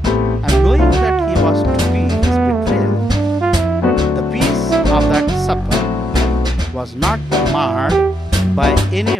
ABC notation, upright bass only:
X:1
M:3/4
L:1/8
Q:"Swing" 1/4=138
K:Dmix
V:1 name="Upright bass" clef=bass
A,,,2 C,,2 D,,2 | G,,2 =F,,2 E,,2 | ^G,,2 =G,,2 ^E,,2 | D,,2 B,,,2 A,,, z |
F,,,2 _B,,,2 =B,,,2 | E,,2 D,,2 G,,2 | E,,2 F,, z G,,2 |]